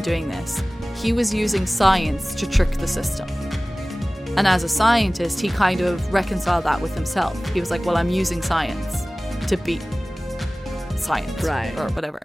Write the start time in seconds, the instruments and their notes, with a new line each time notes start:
Already playing: analog synth pad A#3 C#4
0.08 detuned saw bass A#1, supersaw synth A#2 A#3 G#4 C#5, synth arpeggio sound A#3, analog synth pad A#4, analog synth lead C#5, synth pluck C#5, kick, closed hi-hat, shaker
0.21 closed hi-hat, shaker
0.33 detuned saw bass A#1, synth pluck A#4, analog synth lead A#4, finger snap, open hi-hat
0.46 closed hi-hat, shaker
0.57 detuned saw bass A#1, synth arpeggio sound A#3, kick, clap, closed hi-hat, shaker
0.71 closed hi-hat, shaker
0.82 detuned saw bass A#1, supersaw synth A#2 A#3 G#4 C#5, synth arpeggio sound C#4, open hi-hat
0.95 closed hi-hat, shaker
1.07 detuned saw bass A#1, synth arpeggio sound A#3, kick, closed hi-hat, shaker
1.20 closed hi-hat, shaker
1.31 detuned saw bass A#1, finger snap, open hi-hat
1.44 synth arpeggio sound A#3, clap, closed hi-hat, shaker
1.56 detuned saw bass A#2, kick, clap, closed hi-hat, shaker
1.69 synth arpeggio sound A#2, closed hi-hat, shaker
1.80 detuned saw bass A#1, synth arpeggio sound A#3, open hi-hat
1.93 synth arpeggio sound G#3, finger snap, closed hi-hat, shaker
2.05 detuned saw bass C#2, supersaw synth C#3 G#3 F4 C#5, analog synth pad C#3 F4 G#4, synth arpeggio sound A#3, synth pluck C#5, analog synth lead C#5, kick, closed hi-hat, shaker
2.18 closed hi-hat, shaker
2.30 detuned saw bass C#2, finger snap, open hi-hat
2.43 closed hi-hat, shaker
2.54 detuned saw bass C#2, synth arpeggio sound A#3, kick, clap, closed hi-hat, shaker
2.67 closed hi-hat, shaker
2.79 detuned saw bass C#2, supersaw synth C#3 G#3 F4 C#5, synth arpeggio sound C#4, open hi-hat
2.92 closed hi-hat, shaker
3.03 detuned saw bass C#2, synth arpeggio sound A#3, synth pluck D#5, analog synth lead D#5, kick, closed hi-hat, shaker
3.17 closed hi-hat, shaker
3.28 detuned saw bass C#2, finger snap, open hi-hat
3.41 synth arpeggio sound A#3, closed hi-hat, shaker
3.52 detuned saw bass G#1, kick, clap, closed hi-hat, shaker
3.66 synth arpeggio sound A#2, closed hi-hat, shaker
3.77 detuned saw bass C#2, synth arpeggio sound A#3, open hi-hat
3.90 synth arpeggio sound G#3, finger snap, closed hi-hat, shaker
4.01 detuned saw bass C#2, supersaw synth C#3 G#3 F4 C#5, synth arpeggio sound A#3, synth pluck C#5, analog synth lead C#5, kick, closed hi-hat, shaker
4.15 closed hi-hat, shaker
4.26 detuned saw bass C#2, synth pluck A#4, analog synth lead A#4, finger snap, open hi-hat
4.39 closed hi-hat, shaker
4.51 detuned saw bass C#2, synth arpeggio sound A#3, kick, clap, closed hi-hat, shaker
4.64 closed hi-hat, shaker
4.76 detuned saw bass C#2, supersaw synth C#3 G#3 F4 C#5, synth arpeggio sound C#4, open hi-hat
4.89 closed hi-hat, shaker
5.00 detuned saw bass C#2, synth arpeggio sound A#3, kick, closed hi-hat, shaker
5.13 closed hi-hat, shaker
5.25 detuned saw bass C#2, finger snap, open hi-hat
5.37 synth arpeggio sound A#3, clap, closed hi-hat, shaker
5.49 detuned saw bass C#2, kick, clap, closed hi-hat, shaker
5.62 synth arpeggio sound A#2, closed hi-hat, shaker
5.74 detuned saw bass C#2, supersaw synth G#2 G#3 F4 C#5, synth arpeggio sound A#3, open hi-hat
5.87 synth arpeggio sound G#3, finger snap, closed hi-hat, shaker
5.98 detuned saw bass G#1, supersaw synth G#2 G#3 D#4 C5, synth arpeggio sound A#3, analog synth pad C4 D#4, synth pluck D#5, analog synth lead D#5, kick, closed hi-hat, shaker
6.12 closed hi-hat, shaker
6.23 detuned saw bass G#1, finger snap, open hi-hat
6.36 closed hi-hat, shaker
6.47 detuned saw bass G#1, synth arpeggio sound A#3, kick, clap, closed hi-hat, shaker
6.61 closed hi-hat, shaker
6.72 detuned saw bass G#1, supersaw synth G#2 G#3 D#4 C5, synth arpeggio sound C4, open hi-hat
6.85 closed hi-hat, shaker
6.97 detuned saw bass G#1, synth arpeggio sound A#3, synth pluck C5, analog synth lead C5, kick, closed hi-hat, shaker
7.10 synth arpeggio sound A#4, closed hi-hat, shaker
7.21 detuned saw bass G#1, finger snap, open hi-hat
7.34 synth arpeggio sound A#3, closed hi-hat, shaker
7.46 detuned saw bass G#2, synth pluck A#4, analog synth lead A#4, kick, clap, closed hi-hat, shaker
7.59 synth arpeggio sound A#2, closed hi-hat, shaker
7.71 detuned saw bass G#1, synth arpeggio sound A#3, open hi-hat
7.84 synth arpeggio sound G#3, finger snap, closed hi-hat, shaker
7.95 detuned saw bass G#1, supersaw synth G#2 G#3 D#4 C5, synth arpeggio sound A#3, synth pluck C5, analog synth lead C5, kick, closed hi-hat, shaker
8.08 closed hi-hat, shaker
8.20 detuned saw bass G#1, finger snap, open hi-hat
8.33 closed hi-hat, shaker
8.44 detuned saw bass G#1, synth arpeggio sound A#3, synth pluck D#5, analog synth lead D#5, kick, clap, closed hi-hat, shaker
8.57 closed hi-hat, shaker
8.69 detuned saw bass G#1, supersaw synth G#2 G#3 D#4 C5, synth arpeggio sound C4, open hi-hat
8.82 closed hi-hat, shaker
8.94 detuned saw bass G#1, synth arpeggio sound A#3, synth pluck F5, analog synth lead F5, kick, closed hi-hat, shaker
9.06 synth arpeggio sound A#4, closed hi-hat, shaker
9.18 detuned saw bass G#1, synth pluck D#5, analog synth lead D#5, finger snap, open hi-hat
9.31 synth arpeggio sound A#3, clap, closed hi-hat, shaker
9.43 detuned saw bass G#2, kick, clap, closed hi-hat, shaker
9.56 synth arpeggio sound A#2, closed hi-hat, shaker
9.67 detuned saw bass G#1, synth arpeggio sound A#3, open hi-hat
9.80 synth arpeggio sound G#3, finger snap, closed hi-hat, shaker
9.92 detuned saw bass F1, analog synth pad F3 F4, supersaw synth G#3 F4 C5, synth arpeggio sound A#3, synth pluck C5, analog synth lead C5, kick, closed hi-hat, shaker
10.05 closed hi-hat, shaker
10.17 detuned saw bass F1, finger snap, open hi-hat
10.30 closed hi-hat, shaker
10.41 detuned saw bass F1, synth arpeggio sound A#3, kick, clap, closed hi-hat, shaker
10.54 closed hi-hat, shaker
10.66 detuned saw bass F1, supersaw synth G#3 F4 G#4, synth arpeggio sound C4, open hi-hat
10.79 closed hi-hat, shaker
10.90 detuned saw bass F1, synth arpeggio sound A#3, synth pluck D#5, analog synth lead D#5, kick, closed hi-hat, shaker
11.03 synth arpeggio sound A#4, closed hi-hat, shaker
11.15 detuned saw bass F1, finger snap, open hi-hat
11.28 synth arpeggio sound A#3, synth pluck C#5, analog synth lead C#5, closed hi-hat, shaker
11.39 detuned saw bass F2, kick, clap, closed hi-hat, shaker
11.52 synth arpeggio sound A#2, closed hi-hat, shaker
11.64 detuned saw bass F1, synth arpeggio sound A#3, analog synth lead C5, synth pluck C5, open hi-hat
11.77 synth arpeggio sound G#3, finger snap, closed hi-hat, shaker
11.89 detuned saw bass F1, supersaw synth G#3 F4 C5, synth arpeggio sound A#3, analog synth pad A#4, kick, closed hi-hat, shaker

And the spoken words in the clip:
doing this, he was using science to trick the system. And as a scientist, he kind of reconciled that with himself. He was like, well, I'm using science to beat science. Right. Or whatever.